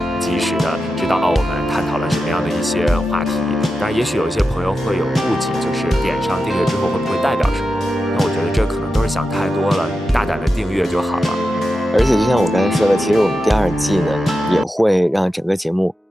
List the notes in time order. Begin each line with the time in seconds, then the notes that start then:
Already playing: F2 A3 C4 F4 A4 C5 E5 A5
0.22 E4, closed hi-hat
0.43 E4
0.59 E2 C4, snare, closed hi-hat
0.98 C2 E4, closed hi-hat
1.35 D2 D3 F4 D5, kick, closed hi-hat
1.73 C4, closed hi-hat
2.11 A3, snare, closed hi-hat
2.50 C4, closed hi-hat
2.87 A3, kick, closed hi-hat
3.25 D2 F4, closed hi-hat
3.63 C4, snare, closed hi-hat
4.01 D2 F4, closed hi-hat
4.39 C2 C3 G4 E5 A#5, kick, closed hi-hat
4.77 A#3, closed hi-hat
5.15 G3 G4, snare, closed hi-hat
5.53 C2 A#3, closed hi-hat
5.91 C2 G3 A#4, kick, closed hi-hat
6.29 E4, closed hi-hat
6.50 C5
6.67 C2 A#3, snare, closed hi-hat
7.05 F2 E4 C5, closed hi-hat
7.43 G2 A#4 D5 F5 A#5, kick, closed hi-hat
7.81 A#3, closed hi-hat
8.19 snare, closed hi-hat
8.57 A#3, kick, closed hi-hat
8.94 D3, kick, closed hi-hat
9.33 G2 F4, closed hi-hat
9.71 A#3, snare, closed hi-hat
10.09 E2 F4, kick, closed hi-hat
10.47 F2 A4 E5 A5 C6, kick, closed hi-hat
10.85 C4, closed hi-hat
11.23 A3 C5, snare, closed hi-hat
11.61 F2 C4, closed hi-hat
11.98 F2 A3 A4, kick, closed hi-hat
12.37 E4, closed hi-hat
12.58 G4
12.74 E2 C4, snare, closed hi-hat
13.13 C2 E4 G4, closed hi-hat
13.50 D2 D3 D5 C6, kick, closed hi-hat
13.88 C4, closed hi-hat
14.26 A3 A4, snare, closed hi-hat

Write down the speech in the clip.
及时的知道我们探讨了什么样的一些话题。当然，也许有一些朋友会有顾忌，就是点上订阅之后会不会代表什么？但我觉得这可能都是想太多了，大胆的订阅就好了。而且就像我刚才说的，其实我们第二季呢，也会让整个节目